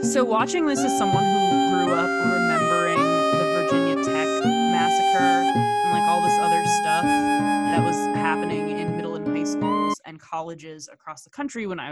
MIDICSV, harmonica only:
0, 0, Header, 1, 2, 480
1, 0, Start_track
1, 0, Tempo, 738007
1, 725, Time_signature, 12, 3, 24, 8
1, 6466, End_track
2, 0, Start_track
2, 0, Title_t, "Harmonica"
2, 0, Program_c, 0, 22
2, 502, Note_on_c, 0, 79, 99
2, 1186, Note_off_c, 0, 79, 0
2, 1214, Note_on_c, 0, 77, 102
2, 1689, Note_off_c, 0, 77, 0
2, 1689, Note_on_c, 0, 75, 102
2, 1901, Note_off_c, 0, 75, 0
2, 1924, Note_on_c, 0, 75, 110
2, 2407, Note_on_c, 0, 73, 87
2, 2417, Note_off_c, 0, 75, 0
2, 2570, Note_off_c, 0, 73, 0
2, 2574, Note_on_c, 0, 74, 63
2, 2633, Note_on_c, 0, 75, 87
2, 2642, Note_off_c, 0, 74, 0
2, 2862, Note_off_c, 0, 75, 0
2, 2866, Note_on_c, 0, 79, 109
2, 3578, Note_on_c, 0, 80, 117
2, 3588, Note_off_c, 0, 79, 0
2, 5995, Note_off_c, 0, 80, 0
2, 6266, Note_on_c, 0, 84, 103
2, 6466, Note_off_c, 0, 84, 0
2, 6466, End_track
0, 0, End_of_file